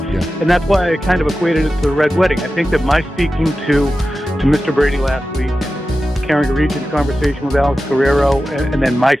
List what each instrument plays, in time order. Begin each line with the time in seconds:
Already playing: analog synth pad C#3 E3 G#3 E4, analog synth lead E4
0.08 detuned saw bass E1, synth arpeggio sound C#4
0.21 synth arpeggio sound E3, snare, closed hi-hat
0.35 synth arpeggio sound C#4
0.48 detuned saw bass E1, synth arpeggio sound E4, open hi-hat
0.62 detuned saw bass E1, synth arpeggio sound E4
0.74 analog synth pad F#3 A3 F#4, synth arpeggio sound F#3, analog synth lead A4, kick, closed hi-hat
0.89 synth arpeggio sound C#4
1.02 detuned saw bass F#1, synth arpeggio sound F#3, closed hi-hat
1.16 detuned saw bass F#1, synth arpeggio sound F#4
1.29 synth arpeggio sound F#3, snare, closed hi-hat
1.43 synth arpeggio sound C#4
1.56 detuned saw bass F#1, synth arpeggio sound F#3, open hi-hat
1.70 detuned saw bass F#1, synth arpeggio sound F#4
1.83 synth arpeggio sound F#3, analog synth lead A4, kick, closed hi-hat
1.97 synth arpeggio sound C#4
2.10 detuned saw bass F#2, synth arpeggio sound F#3, closed hi-hat
2.24 detuned saw bass F#1, synth arpeggio sound F#4
2.37 synth arpeggio sound F#3, snare, closed hi-hat
2.51 synth arpeggio sound C#4
2.64 detuned saw bass F#1, synth arpeggio sound F#3, open hi-hat
2.78 detuned saw bass F#1, synth arpeggio sound F#4
2.91 synth arpeggio sound F#3, analog synth pad E4, kick, closed hi-hat
3.05 synth arpeggio sound C#4
3.19 detuned saw bass F#1, synth arpeggio sound F#3, closed hi-hat
3.32 detuned saw bass F#1, synth arpeggio sound F#4
3.46 synth arpeggio sound F#3, analog synth lead G#4, snare, closed hi-hat
3.60 synth arpeggio sound C#4
3.72 detuned saw bass F#1, synth arpeggio sound F#3, open hi-hat
3.86 detuned saw bass F#1, synth arpeggio sound F#4
3.99 synth arpeggio sound F#3, kick, closed hi-hat
4.13 synth arpeggio sound C#4, snare
4.26 detuned saw bass F#2, synth arpeggio sound F#3, closed hi-hat
4.40 detuned saw bass F#1, synth arpeggio sound F#4
4.53 synth arpeggio sound F#3, snare, closed hi-hat
4.67 synth arpeggio sound C#4
4.81 detuned saw bass F#1, synth arpeggio sound F#3, open hi-hat
4.94 detuned saw bass F#1, synth arpeggio sound F#4
5.08 synth arpeggio sound D#3, analog synth pad D#3 B3 F#4, analog synth lead F#4, kick, closed hi-hat
5.21 synth arpeggio sound B3
5.35 detuned saw bass B1, synth arpeggio sound D#3, closed hi-hat
5.48 detuned saw bass B1, synth arpeggio sound D#4
5.61 synth arpeggio sound D#3, snare, closed hi-hat
5.75 synth arpeggio sound B3
5.89 detuned saw bass B1, synth arpeggio sound D#3, open hi-hat
6.02 detuned saw bass B1, synth arpeggio sound D#4
6.16 synth arpeggio sound D#3, analog synth lead F#4, kick, closed hi-hat
6.29 synth arpeggio sound B3
6.43 detuned saw bass F#1, synth arpeggio sound D#3, closed hi-hat
6.56 detuned saw bass B1, synth arpeggio sound D#4
6.70 synth arpeggio sound D#3, snare, closed hi-hat
6.83 synth arpeggio sound B3
6.97 detuned saw bass B1, synth arpeggio sound D#3, open hi-hat
7.10 detuned saw bass B1, synth arpeggio sound D#4
7.24 synth arpeggio sound D#3, analog synth pad G#4, kick, closed hi-hat
7.37 synth arpeggio sound B3
7.50 detuned saw bass B1, synth arpeggio sound D#3, closed hi-hat
7.64 detuned saw bass B1, synth arpeggio sound D#4
7.78 synth arpeggio sound D#3, analog synth lead D#4, snare, closed hi-hat
7.91 synth arpeggio sound B3
8.05 detuned saw bass B1, synth arpeggio sound D#3, open hi-hat
8.18 detuned saw bass B1, synth arpeggio sound D#4
8.32 synth arpeggio sound D#3, kick, closed hi-hat
8.45 synth arpeggio sound B3, snare
8.58 detuned saw bass B1, synth arpeggio sound D#3, closed hi-hat
8.72 detuned saw bass F#1, synth arpeggio sound D#4
8.86 synth arpeggio sound D#3, snare, closed hi-hat
8.99 synth arpeggio sound B3